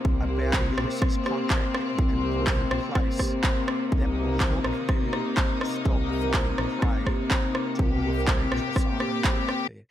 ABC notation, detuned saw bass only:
X:1
M:4/4
L:1/8
Q:"Swing 16ths" 1/4=124
K:Cm
V:1 name="Detuned saw bass" clef=bass
C,,3 B,,, z4 | C,,3 B,,, z4 | C,,3 B,,, z4 | C,,3 B,,, z4 |
C,,3 B,,, z4 |]